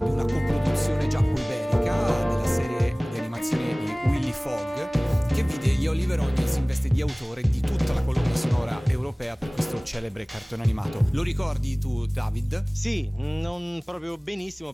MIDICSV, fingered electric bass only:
0, 0, Header, 1, 2, 480
1, 0, Start_track
1, 0, Key_signature, -2, "minor"
1, 0, Tempo, 714286
1, 1880, Time_signature, 4, 2, 24, 8
1, 9846, End_track
2, 0, Start_track
2, 0, Title_t, "Fingered electric bass"
2, 0, Program_c, 0, 33
2, 0, Note_on_c, 0, 31, 102
2, 898, Note_off_c, 0, 31, 0
2, 1162, Note_on_c, 0, 31, 92
2, 1619, Note_off_c, 0, 31, 0
2, 1642, Note_on_c, 0, 29, 100
2, 1751, Note_off_c, 0, 29, 0
2, 3323, Note_on_c, 0, 34, 83
2, 3534, Note_off_c, 0, 34, 0
2, 3561, Note_on_c, 0, 38, 95
2, 3671, Note_off_c, 0, 38, 0
2, 3802, Note_on_c, 0, 36, 110
2, 4739, Note_off_c, 0, 36, 0
2, 5001, Note_on_c, 0, 36, 93
2, 5458, Note_off_c, 0, 36, 0
2, 5483, Note_on_c, 0, 34, 98
2, 5592, Note_off_c, 0, 34, 0
2, 7397, Note_on_c, 0, 31, 99
2, 9052, Note_off_c, 0, 31, 0
2, 9846, End_track
0, 0, End_of_file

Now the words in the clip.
di una coproduzione giappo-iberica della serie di animazione di Willy Fogg che vide gli Oliver Onions in veste di autore di tutta la colonna sonora europea per questo celebre cartone animato. Lo ricordi tu, David? Sì, non proprio benissimo,